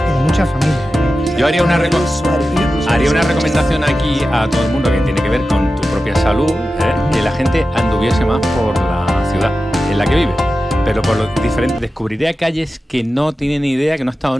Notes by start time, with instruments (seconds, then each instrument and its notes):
Already playing: picked electric bass G1, upright piano G2 F4 G4 B4 C5 D5
0.28 picked electric bass G1, steel-string acoustic guitar D4, upright piano F4 G4 C5, kick, closed hi-hat
0.61 picked electric bass G1, upright piano F4 G4 C5, snare, closed hi-hat
0.94 picked electric bass D2, upright piano D3 D4 F4 C5, steel-string acoustic guitar E4, kick, closed hi-hat
1.26 steel-string acoustic guitar F4, closed hi-hat
1.59 picked electric bass D2, upright piano D4 F4 C5, closed hi-hat
1.76 steel-string acoustic guitar D4
1.91 picked electric bass D2, upright piano D4 F4 C5, snare, closed hi-hat
2.24 picked electric bass D2, steel-string acoustic guitar C4, upright piano D4 F4 C5, closed hi-hat
2.41 snare
2.56 picked electric bass D2, steel-string acoustic guitar A3, upright piano D4 F4 D5, kick, closed hi-hat
2.89 picked electric bass D2, steel-string acoustic guitar A3, upright piano D4 F4 C5, kick, closed hi-hat
3.22 picked electric bass D2, steel-string acoustic guitar C4, upright piano D4 F4 C5, snare, closed hi-hat
3.54 picked electric bass D2, upright piano D4 F4 C5, kick, open hi-hat
3.87 picked electric bass C2, upright piano C3 D4 E4 C5, steel-string acoustic guitar D4, kick, closed hi-hat
4.19 picked electric bass C2, upright piano D4 E4 C5, steel-string acoustic guitar E4, closed hi-hat
4.52 picked electric bass C2, upright piano D4 E4 D5, steel-string acoustic guitar D4, snare, closed hi-hat
4.85 picked electric bass C2, steel-string acoustic guitar C4, upright piano D4 E4 B4, kick, closed hi-hat
5.17 picked electric bass C2, upright piano D4 E4 C5, kick, closed hi-hat
5.50 picked electric bass C2, upright piano D4 E4 A4, steel-string acoustic guitar D4, kick, closed hi-hat
5.82 picked electric bass C2, upright piano D4 E4 C5, snare, closed hi-hat
6.14 picked electric bass F1, steel-string acoustic guitar E4, upright piano F4 A4 C5, kick, closed hi-hat
6.48 steel-string acoustic guitar F4, closed hi-hat
6.80 picked electric bass F1, upright piano F4 A4 C5, closed hi-hat
6.97 steel-string acoustic guitar D4
7.12 picked electric bass F1, upright piano F4 A4 C5, snare, closed hi-hat
7.45 picked electric bass F1, steel-string acoustic guitar C4, upright piano F4 A4 C5, kick, closed hi-hat
7.77 picked electric bass F1, steel-string acoustic guitar A3, upright piano F4 A4 C5, kick, closed hi-hat
8.10 picked electric bass F1, steel-string acoustic guitar A3, upright piano F4 A4 C5, kick, closed hi-hat
8.42 picked electric bass F1, steel-string acoustic guitar C4, upright piano F4 A4 D5, snare, closed hi-hat
8.75 picked electric bass F1, upright piano F4 A4 C5, kick, closed hi-hat
9.08 picked electric bass G1, upright piano G2 F4 G4 C5, steel-string acoustic guitar D4, kick, closed hi-hat
9.40 picked electric bass G1, steel-string acoustic guitar E4, upright piano F4 G4 C5, closed hi-hat
9.73 picked electric bass G1, steel-string acoustic guitar D4, upright piano F4 G4 A4, snare, closed hi-hat
10.05 picked electric bass G1, steel-string acoustic guitar C4, upright piano F4 G4 C5, kick, closed hi-hat
10.38 picked electric bass G1, upright piano F4 G4 C5, kick, closed hi-hat
10.71 picked electric bass G1, steel-string acoustic guitar D4, upright piano F4 G4 C5, kick, closed hi-hat
11.03 picked electric bass G1, upright piano F4 G4 D5, snare, closed hi-hat
11.36 picked electric bass D2, upright piano D3 D4 F4 C5, steel-string acoustic guitar E4, kick, closed hi-hat
11.69 steel-string acoustic guitar F4, closed hi-hat